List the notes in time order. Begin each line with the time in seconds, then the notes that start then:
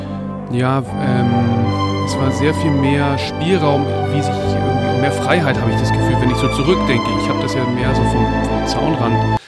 Already playing: G1 G2 C4
0.40 B3
0.85 G1 G2 G5
1.27 G3 D4 G4 B4
1.66 C6
2.06 F#1 F#2 C4 D4 A4 D5 B5
2.46 C4 D4 A4 D5
2.84 A5
3.23 G1 G2 G5
3.59 B3 G4 B4 D5
3.99 F#5
4.37 G1 G2 G5
4.74 B3 G4 B4 D5
5.50 A1 A2 C4 E4 A4 C5 A5
5.89 C4 E4 A4 C5
6.30 D6
6.65 G#1 G#2 D4 E4 B4 E5 C6
7.02 D4 E4 B4 E5
7.38 B5
7.76 A1 A2 C4 E4 A4 E5 A5
8.14 C4 E4 A4 E5
8.53 G5
8.89 A1 A2 A5
9.27 C4 E4 A4 E5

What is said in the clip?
ja, ähm, es war sehr viel mehr Spielraum, wie sich irgendwie und mehr Freiheit habe ich das Gefühl, wenn ich so zurückdenke. Ich habe das ja mehr so vom vom Zaunrand